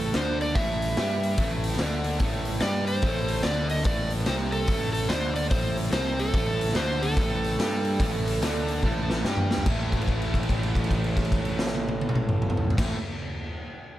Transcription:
Already playing: A1 A2 A3 A4
0.14 D2 D3 D4 C5, snare, open hi-hat
0.41 D5, open hi-hat
0.55 A1 A2 A3 E5, kick, open hi-hat
0.82 open hi-hat
0.97 G2 G3 G4, snare, open hi-hat
1.23 open hi-hat
1.38 A1 A2 A3, kick, open hi-hat
1.64 open hi-hat
1.72 snare
1.79 D2 D3 D4, snare, open hi-hat
2.04 open hi-hat
2.20 A1 A2 A3, kick, open hi-hat
2.45 open hi-hat
2.60 G2 G3 G4 D5, snare, open hi-hat
2.87 C5, open hi-hat
3.02 A1 A2 A3, kick, open hi-hat
3.28 open hi-hat
3.43 D2 D3 D4 D5, snare, open hi-hat
3.69 D#5, open hi-hat
3.78 snare
3.84 A1 A2 A3 D5, kick, open hi-hat
4.10 open hi-hat
4.26 C2 C3 C4 C5, snare, open hi-hat
4.52 A4, open hi-hat
4.67 A1 A2 A3, kick, open hi-hat
4.93 A4, open hi-hat
5.09 D2 D3 D4 C5, snare, open hi-hat
5.36 D5, open hi-hat
5.50 A1 A2 A3 C5, kick, open hi-hat
5.77 open hi-hat
5.92 C2 C3 C4 C5, snare, open hi-hat
6.19 A4, open hi-hat
6.33 A1 A2 A3, kick, open hi-hat
6.61 open hi-hat
6.69 snare
6.75 D2 D3 D4 C5, snare, open hi-hat
7.02 A4, open hi-hat
7.10 snare
7.17 A1 A2 A3, kick, open hi-hat
7.44 open hi-hat
7.59 G2 G3 G4, snare, open hi-hat
7.85 open hi-hat
8.00 A1 A2 A3, kick, open hi-hat
8.27 open hi-hat
8.41 D2 D3 D4, snare, open hi-hat
8.68 open hi-hat
8.83 A1 A2 A3, kick
9.10 snare
9.25 G2 G3 G4, snare
9.37 mid tom
9.51 snare
9.58 floor tom
9.66 A1 A2 E3, kick, crash
9.70 A3
9.92 kick, crash
10.01 crash
10.08 kick, crash
10.22 crash
10.34 kick, crash
10.43 crash
10.49 kick, crash
10.63 crash
10.75 kick, crash
10.84 crash
10.91 kick, crash
11.04 crash
11.17 kick, crash
11.25 crash
11.32 kick, crash
11.45 crash
11.59 snare
11.67 snare
11.75 high tom
11.89 high tom
12.01 high tom
12.09 mid tom
12.15 mid tom
12.29 mid tom
12.42 mid tom
12.50 mid tom
12.57 floor tom
12.70 floor tom
12.77 A1 A2 E3, kick, snare, crash
12.82 A3

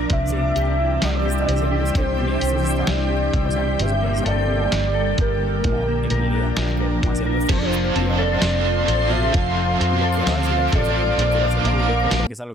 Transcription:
Already playing: A#2 F3 A#3 D4 A#4
0.08 C2 C3 E3 G3 C4 G4, kick, closed hi-hat
0.12 E5
0.33 D4
0.56 C2 G4, closed hi-hat
0.78 E4
1.02 C2 G3 D5, snare, closed hi-hat
1.25 G4
1.48 C2 E4, closed hi-hat
1.71 G4
1.94 C2 C3 C5, kick, closed hi-hat
2.17 D4
2.40 C2 G4, closed hi-hat
2.64 E4
2.86 C2 G3 D5, snare, closed hi-hat
3.09 G4
3.33 C2 E4, kick, closed hi-hat
3.56 G4
3.79 G1 G2 D3 A#3 E5, closed hi-hat
4.02 A#3
4.25 G1 A4 D5, closed hi-hat
4.48 G4
4.71 G1 G3, snare, closed hi-hat
4.94 A4
5.18 G1 G4 A#4, kick, closed hi-hat
5.64 A#1 A#2 F3 D4, kick, closed hi-hat
5.87 A#3
6.10 A#1 A#4, closed hi-hat
6.34 D4
6.56 A#1 F3, snare, closed hi-hat
6.80 A#4
7.03 A#1 D4, kick, closed hi-hat
7.26 A#4
7.49 F1 F3 C4 F4 A4 C5 F5 C6, kick, closed hi-hat, crash
7.53 A4
7.58 D5
7.65 C5
7.72 F4
7.95 F1 C4 F4 A4, closed hi-hat
8.00 C4
8.18 A4 D5
8.40 F1 F3 C4 F4, snare, closed hi-hat, tambourine
8.45 A4
8.64 F4
8.86 A1 F4 A4, closed hi-hat
8.91 C4
9.10 F4 E5
9.32 F1 F3 C4 F4 A4 F5 D6, kick, closed hi-hat
9.57 F4
9.80 F2 C4 F4 A4, closed hi-hat
9.84 C4
10.03 A4
10.26 D2 F3 C4 F4, snare, closed hi-hat, tambourine
10.31 A4
10.49 F4
10.72 A1 F4 A4 D5, kick, closed hi-hat
10.77 C4
10.96 F4
11.18 A#1 A#2 D3 F3 A#3 D4 A#4 D5, closed hi-hat
11.22 A#4
11.42 D4
11.64 A#1 A#3 D4 A#4 F5, closed hi-hat
11.68 F3 A#3
11.88 A#4
12.10 A#1 F3 A#3 D4, snare, closed hi-hat, tambourine
12.15 A#4

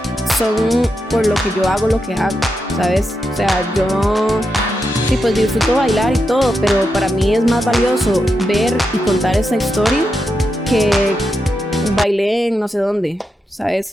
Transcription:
Already playing: C4 E4 G4 D5
0.04 B1, closed hi-hat
0.18 B1, closed hi-hat, cabasa
0.31 kick, clap, closed hi-hat, cabasa
0.44 closed hi-hat, cabasa
0.57 E2, closed hi-hat
0.71 E2, closed hi-hat, cabasa
0.84 A3 D4 G4, kick, closed hi-hat, cabasa
0.97 closed hi-hat, cabasa
1.10 E2, closed hi-hat
1.24 E2, closed hi-hat, cabasa
1.37 kick, clap, closed hi-hat, cabasa
1.51 closed hi-hat, cabasa
1.64 E1, closed hi-hat
1.77 E1, closed hi-hat, cabasa
1.90 kick, closed hi-hat, cabasa
2.04 closed hi-hat, cabasa
2.17 D2, closed hi-hat
2.30 D2, closed hi-hat, cabasa
2.43 kick, clap, closed hi-hat, cabasa
2.57 closed hi-hat, cabasa
2.70 E2, closed hi-hat
2.83 E2, closed hi-hat, cabasa
2.96 F#4 C5, kick, closed hi-hat, cabasa
3.10 closed hi-hat, cabasa
3.23 D2, closed hi-hat
3.36 A1, closed hi-hat, cabasa
3.50 kick, clap, closed hi-hat, cabasa
3.63 closed hi-hat, cabasa
3.76 D2, kick, closed hi-hat
3.89 D2, closed hi-hat, cabasa
4.03 kick, closed hi-hat, reverse cymbal, cabasa
4.16 clap, closed hi-hat, cabasa
4.29 A1, closed hi-hat
4.42 A1, closed hi-hat, cabasa
4.56 kick, clap, closed hi-hat, high tom, cabasa
4.69 closed hi-hat, high tom, cabasa
4.82 D2, closed hi-hat
4.96 D2, closed hi-hat, mid tom, cabasa
5.09 E3 C4 D4 G4, kick, closed hi-hat, crash, impact, cabasa
5.22 closed hi-hat, cabasa
5.35 C2, open hi-hat
5.49 C2, closed hi-hat, cabasa
5.62 E4, kick, clap, closed hi-hat, cabasa
5.75 closed hi-hat, cabasa
5.88 G1, open hi-hat
6.02 G1 E4, closed hi-hat, cabasa
6.15 kick, closed hi-hat, cabasa
6.28 closed hi-hat, cabasa
6.41 G1 G4, open hi-hat
6.55 G1, closed hi-hat, cabasa
6.68 kick, clap, closed hi-hat, cabasa
6.81 E4, closed hi-hat, cabasa
6.95 C2, open hi-hat
7.08 C2, closed hi-hat, cabasa
7.21 A3 C4 A4, kick, closed hi-hat, cabasa
7.35 closed hi-hat, cabasa
7.48 A1, open hi-hat
7.61 A2, closed hi-hat, cabasa
7.74 F#4, kick, clap, closed hi-hat, cabasa
7.88 closed hi-hat, cabasa
8.01 A1, kick, open hi-hat
8.14 A1 F#4, closed hi-hat, cabasa
8.28 kick, closed hi-hat, cabasa
8.41 clap, closed hi-hat, cabasa
8.54 E2 G4, open hi-hat
8.67 E2, closed hi-hat, cabasa
8.81 kick, clap, closed hi-hat, cabasa
8.94 F#4, closed hi-hat, cabasa
9.07 A1, open hi-hat
9.20 A1, closed hi-hat, cabasa
9.34 D4 G4 C5, kick, closed hi-hat, cabasa
9.47 closed hi-hat, cabasa
9.60 C2, open hi-hat
9.73 C2, closed hi-hat, cabasa
9.87 A4, kick, clap, closed hi-hat, cabasa
10.00 closed hi-hat, cabasa
10.13 G1, open hi-hat
10.27 G1 A4, closed hi-hat, cabasa
10.40 kick, closed hi-hat, cabasa
10.53 closed hi-hat, cabasa
10.66 G1 B4, open hi-hat
10.80 G1, closed hi-hat, cabasa
10.93 kick, clap, closed hi-hat, cabasa
11.06 A4, closed hi-hat, cabasa
11.20 C2, open hi-hat
11.33 C2, closed hi-hat, cabasa
11.46 G3 B3 B4, kick, closed hi-hat, cabasa
11.60 closed hi-hat, cabasa
11.73 E2, open hi-hat
11.86 E1, closed hi-hat, cabasa
11.99 G4, kick, clap, closed hi-hat, cabasa

